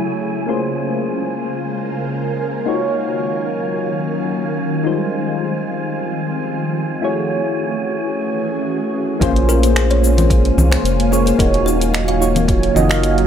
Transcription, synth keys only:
Already playing: A3 E4 F#4 G#4 C#5
0.47 A#3 C#4 F4 G#4 C5
2.65 A#3 D#4 F4 F#4 C#5
4.83 G3 G#3 D#4 F4 C5
7.01 A3 E4 F#4 G#4 C#5
9.20 A#3 C#4 F4 G#4 C5
10.02 A#3 C#4 F4 G#4
11.11 A#3 C#4 F4 G#4 C#5
11.37 A#3 D#4 F4 F#4 C#5
12.20 A#3 D#4 F4 F#4 C#5
12.75 A#3 D#4 F4 F#4 D#5
12.88 A#3 D#4 F4 F#4 F5

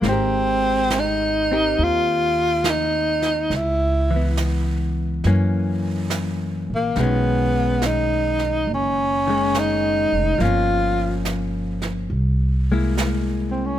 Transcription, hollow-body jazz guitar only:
0.02 G#3 C4
0.09 G4 A#4
1.52 C4 G4 A#4
4.11 E3
4.16 B3
5.27 E3 A#3 C#4
6.97 D#3 G#3
7.03 C#4
9.27 D#3 G#3 C#4
10.38 F3 A#3
10.44 C#4
12.72 G#3 A#3 E4

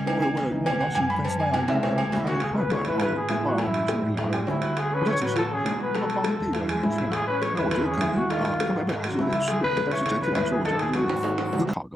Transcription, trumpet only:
2.14 E4
2.28 F#4
2.42 G#4
2.53 A#4 B4
2.72 C#5
2.87 B4
3.01 B4
3.17 G#4
3.46 F#4
3.60 E4
4.49 E4
4.78 G#4
4.94 B4
5.09 C#5
5.23 B4
5.38 A4
5.52 G#4
5.82 B4
5.97 A4
6.84 E4
7.14 G#4
7.27 B4
7.41 C#5
7.56 B4
7.70 B4
7.85 G#4
8.15 F#4
8.30 F4
9.20 E4
9.48 G#4
9.63 B4
9.91 C#5
10.21 B4
10.36 B4
10.51 G#4
10.65 A4
10.78 G#4
10.95 F#4

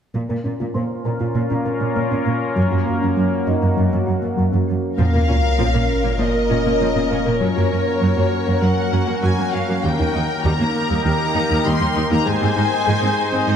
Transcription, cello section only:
0.14 A#2
0.30 A#2
0.45 A#2
0.60 A#2
0.75 A#2
1.05 A#2
1.20 A#2
1.35 A#2
1.51 A#2
1.66 A#2
1.81 A#2
1.96 A#2
2.12 A#2
2.26 A#2
2.57 F#2
2.72 F#2
2.87 F#2
3.02 F#2
3.18 F#2
3.47 F#2
3.62 F#2
3.77 F#2
3.93 F#2
4.08 F#2
4.23 F#2
4.39 F#2
4.54 F#2
4.69 F#2
5.00 A#2
5.14 A#2
5.29 A#2
5.59 A#2
5.75 A#2
6.05 A#2
6.20 A#2
6.51 A#2
6.66 A#2
6.81 A#2
6.95 A#2
7.12 A#2
7.26 A#2
7.41 F#2
7.56 F#2
7.71 F#2
8.02 F#2
8.17 F#2
8.47 F#2
8.62 F#2
8.93 F#2
9.07 F#2
9.23 F#2
9.39 F#2
9.54 F#2
9.69 F#2
9.84 D#2
10.00 D#2
10.15 D#2
10.45 D#2
10.60 D#2
10.91 D#2
11.05 D#2
11.35 D#2
11.51 D#2
11.66 D#2
11.81 D#2
11.96 D#2
12.12 D#2
12.27 G#2
12.42 G#2
12.57 G#2
12.87 G#2
13.02 G#2
13.32 G#2
13.47 G#2

